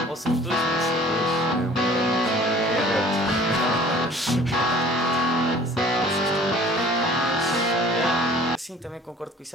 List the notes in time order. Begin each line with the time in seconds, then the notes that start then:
0.26 E2 B2
0.51 E2 B2 E3
1.52 E2 B2
1.76 B2 F#3 B3
2.26 A2 E3 A3
2.78 G2 D3 G3
3.28 A2 E3 A3
3.53 E2 B2 E3
4.28 E2 B2
4.52 E2 B2 E3
5.52 E2 B2
5.77 B2 F#3 B3
6.02 G2 D3 G3
6.52 A2 E3 A3
6.78 A#2 F3 A#3
7.03 E2 B2 E3
7.53 A#2 F3 A#3
8.02 E2 B2 E3